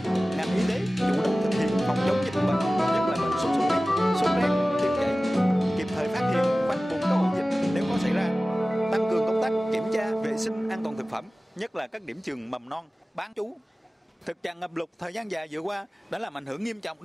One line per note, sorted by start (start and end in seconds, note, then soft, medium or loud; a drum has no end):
0.00 0.14 G2 medium
0.00 0.13 E3 medium
0.04 0.13 F#3 medium
0.04 0.14 A3 medium
0.04 0.14 C4 medium
0.04 0.15 F#4 medium
0.04 ride soft
0.14 0.41 F#2 medium
0.14 0.29 E3 medium
0.14 0.30 F#3 medium
0.14 0.30 A3 soft
0.14 0.30 C4 soft
0.14 0.30 F#4 medium
0.14 kick soft
0.14 ride medium
0.32 ride medium
0.41 0.69 E2 medium
0.41 0.56 E3 medium
0.41 0.57 F#3 medium
0.41 0.57 A3 medium
0.41 0.57 C4 medium
0.41 0.57 F#4 medium
0.41 kick soft
0.41 hi-hat pedal medium
0.41 ride medium
0.59 snare medium
0.59 ride soft
0.70 0.96 B1 medium
0.70 kick soft
0.70 ride medium
0.86 ride soft
0.97 1.23 D#2 medium
0.97 1.13 F#2 medium
0.97 1.13 B3 medium
0.97 kick soft
0.97 hi-hat pedal medium
0.97 ride medium
1.13 1.49 E2 medium
1.13 1.50 A3 medium
1.13 ride soft
1.24 1.51 E2 medium
1.24 1.99 E3 medium
1.24 1.99 G3 medium
1.24 2.00 B3 medium
1.24 2.00 D4 medium
1.24 2.00 G4 medium
1.24 kick soft
1.24 ride medium
1.51 1.78 C2 medium
1.51 1.67 E2 medium
1.51 1.67 A3 medium
1.51 kick soft
1.51 hi-hat pedal medium
1.51 ride medium
1.68 1.82 F#2 medium
1.68 1.82 A3 medium
1.68 ride soft
1.79 2.04 B1 medium
1.79 1.96 G2 medium
1.79 1.96 B3 medium
1.79 kick soft
1.79 ride medium
1.96 2.22 G2 medium
1.96 2.21 C4 medium
1.96 kick medium
1.96 crash medium
2.05 2.32 G1 medium
2.05 hi-hat pedal medium
2.22 kick soft
2.22 ride soft
2.32 2.59 B1 medium
2.32 2.50 B2 medium
2.32 3.08 E3 medium
2.32 3.08 G3 soft
2.32 3.08 B3 soft
2.32 3.09 D4 soft
2.32 2.49 D4 medium
2.32 3.09 G4 medium
2.32 kick soft
2.32 ride medium
2.51 2.63 C3 medium
2.51 2.64 E4 medium
2.60 2.87 C2 medium
2.60 2.77 D3 medium
2.60 2.78 F#4 medium
2.60 kick soft
2.60 hi-hat pedal medium
2.60 ride medium
2.77 3.03 B2 medium
2.77 3.03 E4 loud
2.77 snare medium
2.88 3.14 D2 medium
2.88 kick soft
2.88 ride medium
3.05 3.09 C3 medium
3.05 3.11 E4 medium
3.15 3.41 E2 medium
3.15 3.34 E3 medium
3.15 3.34 G4 medium
3.15 kick soft
3.15 hi-hat pedal medium
3.15 ride medium
3.32 3.44 C3 medium
3.32 3.46 E4 medium
3.32 ride soft
3.42 3.69 A2 medium
3.42 3.59 C#3 medium
3.42 3.59 F#4 medium
3.42 kick soft
3.42 ride medium
3.59 3.69 D3 medium
3.59 3.69 F#4 medium
3.59 snare soft
3.69 3.96 G2 medium
3.69 3.77 C#3 medium
3.69 3.77 E4 medium
3.69 kick soft
3.69 hi-hat pedal medium
3.69 ride medium
3.86 3.99 E3 medium
3.86 4.00 G4 medium
3.86 ride soft
3.97 4.12 F#2 medium
3.97 4.15 F#3 medium
3.97 4.16 A4 loud
3.97 kick soft
3.97 ride medium
4.14 4.24 D3 medium
4.14 4.25 F#4 medium
4.23 4.50 E2 medium
4.23 4.32 C#3 medium
4.23 4.51 F#3 medium
4.23 4.51 A3 medium
4.23 4.51 B3 medium
4.23 4.52 C#4 soft
4.23 4.32 E4 medium
4.23 4.52 G4 medium
4.23 kick soft
4.23 hi-hat pedal medium
4.23 ride medium
4.40 4.66 B2 medium
4.40 4.67 D4 medium
4.40 kick medium
4.40 crash medium
4.50 4.77 D2 medium
4.67 4.92 B2 medium
4.67 4.94 D4 medium
4.78 5.04 E2 medium
4.78 kick soft
4.78 hi-hat pedal medium
4.78 ride medium
4.94 5.45 A2 medium
4.94 5.31 C#4 medium
4.94 ride soft
5.05 5.32 A2 medium
5.05 high tom soft
5.22 snare medium
5.33 5.59 F#2 medium
5.33 5.60 F#3 medium
5.33 5.60 A3 soft
5.33 5.61 B3 soft
5.33 5.54 B3 medium
5.33 5.61 C#4 soft
5.33 5.61 G4 medium
5.33 floor tom medium
5.33 hi-hat pedal medium
5.50 5.78 A3 medium
5.50 mid tom medium
5.60 5.87 E2 medium
5.60 6.01 E3 soft
5.60 6.01 G3 soft
5.60 6.02 D4 soft
5.60 6.02 F#4 medium
5.60 kick medium
5.60 crash medium
5.88 6.15 A1 medium
5.88 6.14 A3 medium
5.88 kick soft
5.88 hi-hat pedal soft
5.88 ride medium
6.05 ride soft
6.16 6.43 B1 medium
6.16 6.33 B3 medium
6.16 kick soft
6.16 ride medium
6.34 6.75 C4 medium
6.42 6.71 D2 medium
6.42 6.58 E3 medium
6.42 6.59 A3 soft
6.42 6.59 B3 medium
6.42 6.59 E4 medium
6.42 kick soft
6.42 hi-hat pedal soft
6.42 ride medium
6.61 kick medium
6.72 7.00 E2 medium
6.72 7.02 D4 medium
6.72 kick soft
6.72 ride medium
6.90 kick soft
6.90 ride soft
7.01 7.30 F#2 medium
7.01 7.23 E4 medium
7.01 kick soft
7.01 hi-hat pedal medium
7.01 ride medium
7.21 7.31 F#4 medium
7.31 7.61 A2 medium
7.31 7.78 C#4 medium
7.50 snare medium
7.61 7.92 E3 medium
7.61 7.93 G3 soft
7.61 7.93 B3 soft
7.61 7.94 C#4 soft
7.61 7.94 A4 soft
7.61 snare medium
7.61 hi-hat pedal soft
7.81 11.04 D2 medium
7.81 kick medium
7.81 crash medium
7.86 11.09 D3 soft
7.91 11.12 D2 medium
7.91 11.13 F#3 soft
7.91 kick soft
7.91 crash medium
7.95 11.14 A3 medium
7.95 11.18 C4 soft
8.00 11.23 E4 soft
8.06 11.28 B4 medium
8.13 cymbal swell soft
8.25 11.44 D5 soft
8.33 11.52 F#5 soft
8.41 11.60 B5 soft
8.50 11.69 D6 soft
8.60 11.79 F#6 soft
8.71 11.90 B6 soft
8.82 12.01 D7 soft